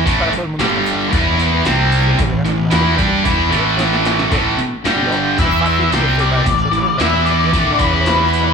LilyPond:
<<
  \new Staff \with { instrumentName = "Lead electric guitar" } { \time 4/4 \key a \minor \tempo 4 = 112 r1 | r1 | r4 g''4 e''4 g''8 d''8~ | d''4 e''8 d''4 b'4. | }
  \new Staff \with { instrumentName = "Distorted electric guitar" } { \clef bass \time 4/4 \key a \minor <a, e a>8 r8 <g, d g>4 <e b e'>4 <c g c'>4 | <a, e>8 <a, e>8 <e b e'>8 <g d' g'>8 <e b e'>8 <a, e a>4. | <a, e a>8 r8 <g, d g>4 <e b e'>4 <c g c'>4 | <a, e>8 <a, e>8 <e b e'>4 <a, e a>8 <e b e'>4. | }
  \new Staff \with { instrumentName = "Fingered electric bass" } { \clef bass \time 4/4 \key a \minor a,,8 r8 g,,4 e,4 c,4 | a,,8 a,,8 e,8 g,8 e,8 a,,4. | a,,8 r8 g,,4 e,4 c,4 | a,,8 a,,8 e,4 a,,8 e,4. | }
  \new DrumStaff \with { instrumentName = "Drums" } \drummode { \time 4/4 <hho bd>8 hho8 <hho sn>8 hho8 <hho bd>8 hho8 <hho sn>8 hho8 | <hho bd>8 hho8 <hho sn>8 <hho bd>8 <hho bd>8 <hho sn>8 <hho sn>16 sn16 <hho sn>16 sn16 | <hho bd>8 hho8 <hho sn>8 hho8 <hho bd>8 hho8 <hho sn>8 hho8 | <hho bd>8 hho8 <hho sn>8 hho8 <hho bd>8 <hho bd>8 <hho sn>8 hho8 | }
>>